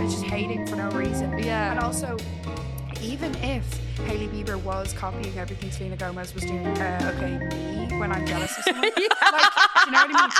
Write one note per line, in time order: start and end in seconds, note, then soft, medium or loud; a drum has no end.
0.00 0.12 F#2 medium
0.00 0.27 F#3 medium
0.00 0.27 A#3 medium
0.00 0.14 E4 loud
0.00 0.27 E4 medium
0.00 0.28 G#4 medium
0.16 0.29 G2 medium
0.28 1.01 G#2 medium
0.28 0.56 F4 medium
0.28 kick soft
0.28 ride medium
0.57 0.95 D#4 loud
0.67 hi-hat pedal medium
0.67 ride medium
0.91 1.05 G3 medium
0.91 1.05 C4 medium
0.91 1.29 C4 loud
0.91 1.05 D#4 medium
0.91 ride soft
1.05 1.78 D#2 medium
1.05 kick soft
1.05 ride medium
1.33 1.69 D#4 medium
1.42 hi-hat pedal medium
1.42 ride medium
1.69 1.81 D#3 medium
1.69 1.81 A3 medium
1.69 1.81 C#4 medium
1.69 2.05 D#4 loud
1.81 2.17 F2 medium
1.81 kick soft
1.81 ride medium
2.18 2.55 E2 medium
2.18 hi-hat pedal medium
2.18 ride medium
2.43 2.57 D#3 medium
2.43 2.58 A3 medium
2.43 2.58 C#4 medium
2.43 ride soft
2.57 3.30 C2 medium
2.57 kick soft
2.57 ride medium
2.95 hi-hat pedal medium
2.95 ride medium
3.08 snare soft
3.21 3.33 D#3 soft
3.21 3.33 G#3 medium
3.21 3.33 C#4 medium
3.21 snare soft
3.33 4.06 A#1 medium
3.33 kick soft
3.33 ride medium
3.72 hi-hat pedal medium
3.72 ride medium
3.96 4.46 D#3 medium
3.96 4.46 G#3 medium
3.96 4.47 C#4 medium
3.96 ride medium
4.09 4.82 F1 medium
4.09 kick soft
4.09 ride medium
4.47 hi-hat pedal medium
4.47 ride medium
4.72 ride soft
4.85 5.58 G1 medium
4.85 kick soft
4.85 ride medium
5.12 5.23 F3 medium
5.12 5.23 A#3 medium
5.12 5.24 C#4 medium
5.23 hi-hat pedal medium
5.23 ride medium
5.48 ride soft
5.61 6.20 C2 medium
5.61 kick soft
5.61 ride medium
5.99 hi-hat pedal medium
5.99 ride medium
6.24 6.31 C2 soft
6.24 ride medium
6.37 7.10 F2 medium
6.37 kick soft
6.37 ride medium
6.42 6.65 F4 loud
6.64 6.75 F3 medium
6.64 6.75 G#3 medium
6.64 6.75 D#4 medium
6.64 6.71 D#4 medium
6.64 6.76 G4 medium
6.75 hi-hat pedal medium
6.75 ride medium
6.80 6.90 D#4 medium
7.00 7.37 C4 loud
7.00 snare medium
7.00 ride medium
7.13 7.72 C2 medium
7.41 7.79 D#4 medium
7.51 hi-hat pedal medium
7.51 ride medium
7.75 7.88 E2 medium
7.79 7.84 F4 medium
7.89 8.46 D#2 medium
7.89 8.13 F4 loud
7.89 kick soft
7.89 ride medium
8.13 8.46 D#4 loud
8.13 ride soft
8.26 hi-hat pedal medium
8.26 ride medium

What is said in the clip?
It's just hating for no reason. Yeah. And also even if Hailey Bieber was copying everything Selena Gomez was doing, uh, okay, me when I'm jealous of someone, like, do you know what I mean?